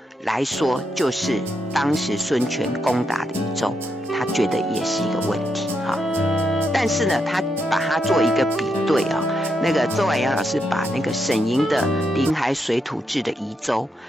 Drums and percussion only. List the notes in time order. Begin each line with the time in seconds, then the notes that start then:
0.52 shaker
0.76 shaker
0.99 shaker
1.23 shaker
1.46 shaker
1.70 shaker
1.93 shaker
2.17 shaker
2.40 shaker
2.64 shaker
2.87 shaker
3.11 shaker
3.34 shaker
3.59 shaker
3.82 shaker
4.05 shaker
4.28 shaker
4.52 shaker
4.75 shaker
4.98 shaker
5.22 shaker
5.45 shaker
5.68 shaker
5.92 shaker
6.14 shaker
6.38 shaker
6.62 shaker
6.85 shaker
7.09 shaker
7.34 shaker
7.57 shaker
7.81 shaker
8.03 shaker
8.27 shaker
8.51 shaker
8.75 shaker
8.97 shaker
9.22 shaker
9.44 shaker
9.67 shaker
9.90 shaker
10.14 shaker
10.37 shaker
10.60 shaker
10.84 shaker
11.08 shaker
11.31 shaker
11.54 shaker
11.78 shaker
12.01 shaker
12.25 shaker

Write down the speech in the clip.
来说，就是当时孙权攻打的宜州，他觉得也是一个问题哈。但是呢，他把它做一个比对啊，那个周婉瑶老师把那个沈莹的临海水土制的宜州